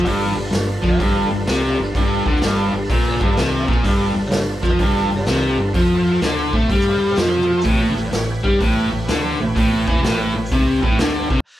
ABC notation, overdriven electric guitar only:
X:1
M:4/4
L:1/8
Q:"Swing" 1/4=126
K:G
V:1 name="Overdriven electric guitar" clef=bass
G,, G,, G,, =F, G,, G,, C, G,, | G,, D, G,, G,, _B,, G,, C, B,, | G,, G,, G,, =F, G,, G,, C, G,, | =F,2 D, A, G,2 F,2 |
A,, A,, A,, G, A,, A,, D, A,, | A,, E, A,, A,, C, A,, D, C, |]